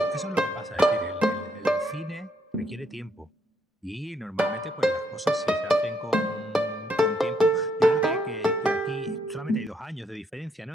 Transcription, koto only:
Already playing: D5
0.20 C5
0.37 C5
0.79 D5
1.21 C5
1.65 C5
1.90 D5
4.39 D5
4.83 C5
5.27 D5
5.49 D#5
5.70 D5
6.13 C5
6.55 D5
6.90 C5
6.99 A4
7.41 A4
7.83 A4
8.03 G4
8.45 A4
8.66 G4

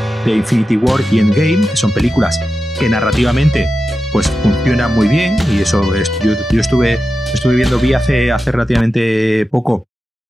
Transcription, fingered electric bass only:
Already playing: A2
0.88 G2
2.00 E2
3.12 C#2
4.25 D2
5.38 E2
6.50 C2
7.63 B1
8.75 A1

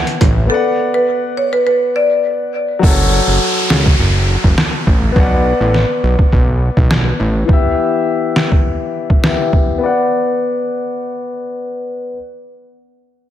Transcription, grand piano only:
Already playing: E3 B3 G4 E5
0.46 B3 B4
0.52 D5 F#5
2.79 F#3 F#4
2.84 A4 C#5
5.12 B3 B4
5.17 D5 F#5
7.45 E3 B3
7.50 G4 E5
9.22 E3 B3 G4 E5
9.78 B3 B4
9.83 D5 F#5

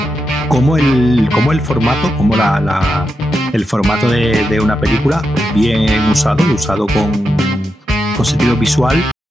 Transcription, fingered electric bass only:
0.04 D2
0.17 D2
0.29 D2
0.42 D2
0.54 D2
0.80 C2
0.93 D2
1.18 D2
1.31 G#2
1.44 D2
1.69 D2
1.82 D2
2.08 D2
2.32 G2
2.46 D2
2.83 D2
2.96 D2
3.09 muted fingered electric bass stroke
3.22 D2
3.35 C3
3.47 muted fingered electric bass stroke
3.84 G#2
4.11 D2
4.23 D2
4.36 D2
4.49 D2
4.61 D2
4.86 C2
4.99 D2
5.25 D2
5.38 G#2
5.50 D2
5.76 D2
5.88 D2
6.13 D2
6.38 G2
6.51 D2
6.76 muted fingered electric bass stroke
6.89 D2
7.02 D2
7.28 D2
7.41 C3
7.53 muted fingered electric bass stroke
7.90 G#2
8.16 D2
8.28 D2
8.41 D2
8.54 D2
8.66 D2
8.90 C2

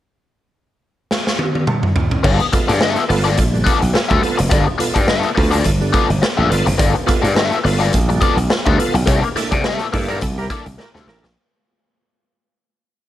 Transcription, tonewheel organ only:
2.24 G2 D3
2.53 B3 F4 A4
2.69 F4 A4
2.81 G2 D3
3.09 B3 F4 A4
3.25 F4 A4
3.37 F4 A4
3.53 G2 D3
3.66 B3 F4 A4
3.94 F4 A4
4.10 G2 D3
4.23 B3 F4 A4
4.51 G2 D3
4.79 B3 F4 A4
4.95 F4 A4
5.08 G2 D3
5.37 B3 F4 A4
5.53 F4 A4
5.65 F4 A4
5.81 G2 D3
5.93 B3 F4 A4
6.22 F4 A4
6.37 G2 D3
6.50 B3 F4 A4
6.78 G2 D3
7.06 B3 F4 A4
7.23 F4 A4
7.35 G2 D3
7.64 B3 F4 A4
7.81 F4 A4
7.93 F4 A4
8.09 G2 D3
8.21 B3 F4 A4
8.50 F4 A4
8.66 G2 D3
8.78 B3 F4 A4
9.07 C3 G3
9.36 A#3 D4 E4 A4
9.52 E4 A4
9.65 C3 G3
9.93 A#3 D4 E4 A4
10.09 E4 A4
10.21 E4 A4
10.38 C3 G3
10.50 A#3 D4 E4 A4
10.79 E4 A4
10.94 C3 G3
11.07 A#3 D4 E4 A4

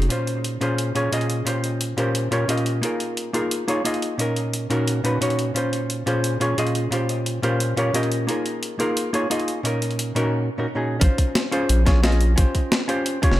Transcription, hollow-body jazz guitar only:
0.09 A#2 C#4 F4 C5
0.61 A#2 C#4 F4 G#4 C5
0.95 A#2 C#4 F4 G#4 C#5
1.12 A#2 C#4 F4 G#4 D#5
1.45 A#2 C#4 F4 G4 C5
1.97 A#2 C#4 F4 G4 A#4 C5
2.31 A#2 C#4 F4 G4 A#4 C#5
2.48 A#2 C#4 F4 G4 A#4 D#5
2.81 A#3 D#4 F4 G#4 A#4
3.33 A#3 D#4 F4 G#4 A#4
3.68 A#3 D#4 F4 G#4 C#5
3.84 A#3 D#4 F4 G#4 D#5
4.18 A#2 C#4 D#4 A#4
4.70 A#2 C#4 D#4 F#4 A#4
5.04 A#2 C#4 D#4 F#4 B4
5.21 A#2 C#4 D#4 F#4 C#5
5.54 A#2 C#4 F4 C5
6.06 A#2 C#4 F4 G#4 C5
6.40 A#2 C#4 F4 G#4 C#5
6.57 A#2 C#4 F4 G#4 D#5
6.91 A#2 C#4 F4 G4 C5
7.42 A#2 C#4 F4 G4 A#4 C5
7.76 A#2 C#4 F4 G4 A#4 C#5
7.93 A#2 C#4 F4 G4 A#4 D#5
8.27 A#3 D#4 F4 G#4 A#4
8.79 A#3 D#4 F4 G#4 A#4
9.13 A#3 D#4 F4 G#4 C#5
9.30 A#3 D#4 F4 G#4 D#5
9.63 A#2 C#4 D#4 A#4
10.15 A#2 C#4 D#4 F#4 A#4
10.58 A#2 C#4 D#4 F#4 A#4
10.75 A#2 C#4 D#4 F#4 G#4
11.00 C#4 F4 C5
11.51 C#4 F4 G#4 C5
11.86 C#4 F4 G#4 C#5
12.03 C#4 F4 G#4 D#5
12.36 C#4 F4 G4 C5
12.88 C#4 F4 G4 C5
13.22 C#4 F4 G4 C#5

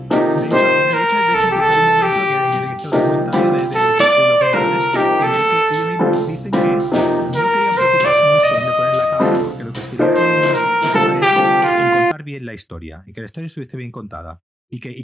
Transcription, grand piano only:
0.10 C3 F3 A#3 D#4 G4
0.51 C3 F3 A#3 D#4 G4
2.92 C3 F3 A#3 D#4 G4
3.33 D3 G3 C4 F4 G4
4.52 D3 G3 C4 F4 A4
4.93 C3 F3 A#3 D#4 G4
5.99 D3 G3 C4 F4 A4
6.52 D3 G3 C4 F4 G4
6.91 C3 F3 A#3 D#4 G4
9.19 D3 G3 C4 F4 A4
9.99 F3 A#3 D#4 A4 C5
10.94 D3 G3 C4 F4 A4
11.35 D3 G3 C4 F4 A4

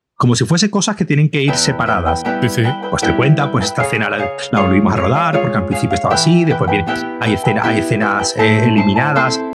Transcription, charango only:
1.48 E4 G4 B4 E5 G5
1.86 E4 B4 E5 G5
2.06 E4 B4 G5
2.25 E4 G4 B4 E5 G5
2.63 E4 B4 E5 G5
2.83 E4 B4 G5
3.02 E4 G4 B4 E5 G5
3.40 E4 B4 E5 G5
3.61 E4 B4 G5
3.79 G#4 C#5 F5
4.18 G#4 C#5 F5
4.38 C#5 F5
4.56 G#4 C#5 F5
4.95 G#4 C#5 F5
5.15 C#5 F5
5.33 G#4 C#5 F5
5.71 G#4 C#5 F5
5.91 C#5 F5
6.10 E4 G4 B4 E5 G5
6.49 E4 B4 E5 G5
6.68 E4 B4 G5
6.87 E4 G4 B4 E5 G5
7.25 E4 B4 E5 G5
7.44 E4 B4 G5
7.63 E4 G4 B4 E5 G5
8.00 E4 B4 E5 G5
8.19 E4 B4 G5
8.38 E4 A4 C5 E5 A5
8.76 E4 C5 E5 A5
8.96 E4 C5 A5
9.16 E4 A4 C5 E5 A5

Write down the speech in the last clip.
Como si fuese cosas que tienen que ir separadas. Sí, sí. Pues te cuenta, pues esta escena la, volvimos a rodar porque al principio estaba así, después viene, hay, escena, hay escenas eh, eliminadas.